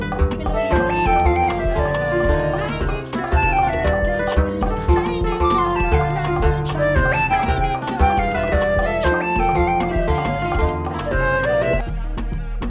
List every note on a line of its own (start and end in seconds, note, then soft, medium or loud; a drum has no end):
0.00 0.18 G2 medium
0.00 1.18 D4 medium
0.00 0.53 E4 medium
0.00 1.24 B4 medium
0.12 calabash click medium
0.19 0.77 G2 medium
0.19 calabash thump medium
0.46 calabash click medium
0.54 1.06 A4 soft
0.54 0.74 E5 medium
0.71 1.24 F3 medium
0.71 0.91 C5 medium
0.71 calabash thump medium
0.80 calabash click soft
0.90 1.08 A5 loud
0.98 calabash click soft
1.06 2.38 A4 medium
1.06 1.27 G5 medium
1.06 calabash click soft
1.16 calabash click soft
1.25 1.81 F3 medium
1.25 1.37 F5 medium
1.25 calabash thump medium
1.33 1.49 G5 medium
1.33 calabash click soft
1.48 1.61 F5 medium
1.48 calabash click soft
1.58 3.00 G4 medium
1.58 1.80 E5 medium
1.76 2.27 D3 medium
1.76 2.64 D5 medium
1.76 calabash thump medium
1.85 calabash click soft
2.04 calabash click soft
2.11 2.70 F4 medium
2.11 calabash click soft
2.20 calabash click soft
2.28 2.86 D3 medium
2.28 calabash thump medium
2.54 calabash click soft
2.64 3.15 E4 medium
2.80 3.31 C3 medium
2.80 calabash thump medium
2.89 calabash click soft
3.15 4.72 E4 medium
3.24 calabash click soft
3.32 3.90 C3 medium
3.32 3.54 A5 loud
3.32 calabash thump medium
3.52 3.70 G5 medium
3.59 calabash click soft
3.67 5.34 D4 medium
3.67 3.85 E5 medium
3.84 4.35 G2 medium
3.84 4.36 D5 medium
3.84 calabash thump medium
3.93 calabash click soft
4.19 5.42 B4 medium
4.28 calabash click soft
4.36 4.94 G2 medium
4.36 calabash thump medium
4.63 calabash click medium
4.70 5.24 A4 medium
4.88 5.39 F3 medium
4.88 calabash thump medium
4.97 calabash click soft
5.24 6.56 A4 medium
5.32 calabash click soft
5.40 5.98 F3 medium
5.40 5.60 D6 loud
5.40 calabash thump medium
5.58 5.77 C6 medium
5.66 calabash click soft
5.75 7.16 G4 medium
5.75 5.95 A5 medium
5.92 6.41 D3 medium
5.92 6.45 F5 medium
5.92 calabash thump medium
6.01 calabash click medium
6.27 6.83 F4 medium
6.36 calabash click soft
6.42 7.02 D3 medium
6.42 calabash thump medium
6.70 calabash click soft
6.77 7.30 E4 medium
6.77 6.96 D5 medium
6.95 7.47 C3 medium
6.95 7.14 C5 loud
6.95 calabash thump medium
7.06 calabash click soft
7.13 7.29 A5 loud
7.30 8.87 E4 medium
7.30 7.37 G5 medium
7.38 7.46 G5 medium
7.38 calabash click soft
7.46 8.06 C3 medium
7.46 7.53 G5 medium
7.46 calabash thump medium
7.54 7.58 G5 medium
7.59 7.67 G5 medium
7.68 7.75 G5 medium
7.75 calabash click soft
7.82 9.50 D4 medium
7.99 8.51 G2 medium
7.99 8.20 G5 loud
7.99 calabash thump medium
8.10 calabash click medium
8.19 8.36 F5 medium
8.34 9.57 B4 medium
8.34 8.54 E5 medium
8.44 calabash click soft
8.52 9.09 G2 medium
8.52 8.87 D5 medium
8.52 calabash thump medium
8.79 calabash click medium
8.86 9.38 A4 medium
8.86 9.05 E5 medium
9.04 9.54 F3 medium
9.04 9.22 C5 medium
9.04 calabash thump medium
9.14 calabash click medium
9.21 9.41 A5 medium
9.39 10.70 A4 medium
9.39 9.58 G5 medium
9.39 calabash click soft
9.49 calabash click soft
9.55 10.13 F3 medium
9.55 9.69 F5 medium
9.55 calabash thump medium
9.67 9.81 G5 medium
9.67 calabash click soft
9.74 calabash click soft
9.80 9.94 F5 medium
9.80 calabash click soft
9.91 11.32 G4 medium
9.91 10.09 E5 medium
10.08 10.58 D3 medium
10.08 10.74 F5 medium
10.08 calabash thump medium
10.18 calabash click medium
10.42 11.00 F4 medium
10.52 calabash click medium
10.59 11.17 D3 medium
10.59 calabash thump medium
10.86 calabash click soft
10.94 11.81 E4 medium
10.94 calabash click soft
11.05 11.13 D5 medium
11.11 11.60 C3 medium
11.11 11.46 C5 medium
11.45 11.63 D5 medium
11.61 11.81 C3 medium
11.61 11.79 E5 medium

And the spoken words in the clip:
Give me lolly, lolly, lo, la, la, la, la. Girl, I need your love and attention, no. I need your love and attention, no. Need your attention, no. Give me lolly, lolly, lo, la, la, la, la.